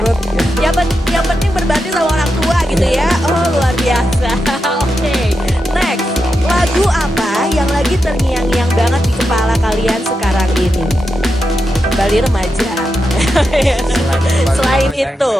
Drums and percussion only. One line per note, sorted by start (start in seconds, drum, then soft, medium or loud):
0.06 kick loud
0.06 closed hi-hat medium
0.06 ride medium
0.14 ride soft
0.23 cross-stick soft
0.23 closed hi-hat medium
0.23 ride medium
0.40 snare loud
0.40 closed hi-hat medium
0.40 ride medium
0.48 snare soft
0.57 closed hi-hat medium
0.57 ride medium
0.65 snare medium
0.74 closed hi-hat medium
0.74 ride medium
0.82 snare medium
0.91 kick loud
0.91 snare loud
0.91 closed hi-hat medium
0.91 ride medium
1.08 snare loud
1.08 closed hi-hat medium
1.08 ride medium
1.16 snare loud
1.16 ride medium
1.24 cross-stick soft
1.24 snare loud
1.24 closed hi-hat medium
1.24 ride medium
1.33 ride soft
1.41 kick loud
1.41 closed hi-hat medium
1.41 ride medium
1.58 cross-stick soft
1.58 snare soft
1.58 closed hi-hat medium
1.58 ride medium
1.75 snare loud
1.75 closed hi-hat medium
1.75 ride medium
1.92 closed hi-hat medium
1.92 ride medium
2.01 snare soft
2.09 cross-stick soft
2.09 closed hi-hat medium
2.09 ride medium
2.18 snare soft
2.26 snare loud
2.26 closed hi-hat medium
2.26 ride medium
2.35 ride soft
2.43 snare loud
2.43 closed hi-hat medium
2.43 ride medium
2.52 kick loud
2.52 ride soft
2.60 closed hi-hat medium
2.60 ride medium
2.77 kick loud
2.77 closed hi-hat medium
2.77 ride medium
2.86 ride soft
2.94 cross-stick soft
2.94 closed hi-hat medium
2.94 ride medium
3.11 snare loud
3.11 closed hi-hat medium
3.11 ride medium
3.19 snare soft
3.28 closed hi-hat medium
3.28 ride medium
3.36 snare medium
3.45 closed hi-hat medium
3.45 ride medium
3.53 snare medium
3.62 kick loud
3.62 closed hi-hat medium
3.62 open hi-hat medium
3.70 snare medium
3.79 snare loud
3.79 closed hi-hat medium
3.79 ride medium
3.96 cross-stick soft
3.96 closed hi-hat medium
3.96 ride medium
4.13 kick loud
4.13 closed hi-hat loud
4.13 ride medium
4.30 cross-stick soft
4.30 snare soft
4.30 closed hi-hat medium
4.30 ride medium
4.47 snare loud
4.47 closed hi-hat loud
4.47 ride medium
4.63 closed hi-hat medium
4.63 ride medium
4.80 cross-stick soft
4.80 closed hi-hat loud
4.80 ride medium
4.89 snare medium
4.97 closed hi-hat medium
4.97 ride medium
5.06 snare soft
5.14 snare loud
5.14 closed hi-hat loud
5.14 ride medium
5.23 kick loud
5.23 ride soft
5.31 closed hi-hat medium
5.31 ride medium
5.40 cross-stick soft
5.48 kick loud
5.48 snare soft
5.48 closed hi-hat loud
5.48 ride medium
5.65 cross-stick soft
5.65 closed hi-hat medium
5.65 ride medium
5.82 snare loud
5.82 closed hi-hat loud
5.82 ride medium
5.91 snare soft
5.99 snare loud
5.99 closed hi-hat medium
5.99 ride medium
6.08 snare medium
6.16 snare loud
6.16 closed hi-hat loud
6.16 ride medium
6.25 snare medium
6.33 kick loud
6.33 closed hi-hat medium
6.33 ride medium
6.41 snare soft
6.50 snare medium
6.50 closed hi-hat loud
6.50 ride medium
6.58 kick medium
6.58 snare soft
6.58 snare medium
6.67 snare loud
6.67 closed hi-hat medium
6.67 ride medium
6.75 snare medium
6.75 ride soft
6.84 kick loud
6.84 closed hi-hat loud
6.84 ride medium
7.01 cross-stick soft
7.01 snare soft
7.01 closed hi-hat medium
7.01 ride medium
7.18 snare loud
7.18 closed hi-hat loud
7.18 ride medium
7.35 closed hi-hat medium
7.35 ride medium
7.43 snare soft
7.52 cross-stick soft
7.52 closed hi-hat loud
7.52 ride medium
7.60 snare soft
7.68 snare loud
7.68 closed hi-hat medium
7.68 ride medium
7.77 ride soft
7.85 snare loud
7.85 closed hi-hat loud
7.85 ride medium
7.94 kick loud
7.94 ride soft
8.02 closed hi-hat medium
8.02 ride medium
8.19 kick loud
8.19 closed hi-hat loud
8.19 ride medium
8.28 ride soft
8.36 cross-stick soft
8.36 closed hi-hat medium
8.36 ride medium
8.53 snare loud
8.53 closed hi-hat loud
8.53 ride medium
8.62 snare soft
8.70 closed hi-hat medium
8.70 ride medium
8.79 snare medium
8.87 closed hi-hat medium
8.87 ride medium
8.96 snare medium
9.04 kick loud
9.04 closed hi-hat medium
9.04 open hi-hat medium
9.13 snare medium
9.21 snare loud
9.21 closed hi-hat loud
9.21 ride medium
9.38 cross-stick medium
9.38 closed hi-hat medium
9.38 ride medium
9.55 kick loud
9.55 closed hi-hat medium
9.55 ride medium
9.72 cross-stick soft
9.72 snare soft
9.72 closed hi-hat medium
9.72 ride medium
9.89 snare loud
9.89 closed hi-hat medium
9.89 ride medium
10.06 closed hi-hat medium
10.06 ride medium
10.23 cross-stick soft
10.23 closed hi-hat medium
10.23 ride medium
10.31 snare medium
10.40 closed hi-hat medium
10.40 ride medium
10.48 snare soft
10.57 snare loud
10.57 closed hi-hat loud
10.57 ride medium
10.65 kick loud
10.65 ride soft
10.74 closed hi-hat medium
10.74 ride medium
10.82 cross-stick soft
10.91 kick loud
10.91 closed hi-hat medium
10.91 ride medium
10.99 ride soft
11.08 cross-stick soft
11.08 closed hi-hat medium
11.08 ride medium
11.25 snare loud
11.25 closed hi-hat medium
11.25 ride medium
11.33 snare soft
11.41 closed hi-hat medium
11.41 ride medium
11.50 snare medium
11.58 closed hi-hat medium
11.58 ride loud
11.67 snare medium
11.75 kick loud
11.75 snare loud
11.75 closed hi-hat medium
11.75 ride medium
11.92 snare loud
11.92 closed hi-hat medium
11.92 ride medium
12.01 snare loud
12.01 ride medium
12.09 cross-stick soft
12.09 snare loud
12.09 closed hi-hat medium
12.09 ride medium
12.18 ride soft
12.26 kick loud
12.26 closed hi-hat medium
12.26 ride medium
12.43 cross-stick soft
12.43 snare soft
12.43 closed hi-hat medium
12.43 ride medium
12.60 snare loud
12.60 closed hi-hat medium
12.60 ride medium
12.77 closed hi-hat medium
12.77 ride medium
12.85 snare soft
12.94 cross-stick soft
12.94 closed hi-hat medium
12.94 ride medium
13.02 snare soft
13.11 snare loud
13.11 closed hi-hat medium
13.11 ride medium
13.19 ride soft
13.28 snare loud
13.28 closed hi-hat medium
13.28 ride medium
13.36 kick loud
13.36 ride soft
13.45 closed hi-hat medium
13.45 ride medium
13.62 kick loud
13.62 closed hi-hat medium
13.62 ride medium
13.70 ride soft
13.79 cross-stick soft
13.79 closed hi-hat medium
13.79 ride medium
13.96 snare loud
13.96 closed hi-hat medium
13.96 ride medium
14.04 snare soft
14.13 closed hi-hat medium
14.13 ride medium
14.21 snare medium
14.30 closed hi-hat medium
14.30 ride medium
14.38 snare medium
14.47 kick loud
14.47 closed hi-hat medium
14.47 open hi-hat medium
14.55 snare medium
14.63 snare loud
14.63 closed hi-hat loud
14.63 ride medium
14.80 cross-stick soft
14.80 closed hi-hat medium
14.80 ride medium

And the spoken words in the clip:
nurut. Yang, pen- yang penting berbakti sama orang tua gitu ya. Oh, luar biasa. Oke, next. Lagu apa yang lagi terngiang-ngiang banget di kepala kalian sekarang ini? Kembali remaja. Selain kembali Selain remaja, itu.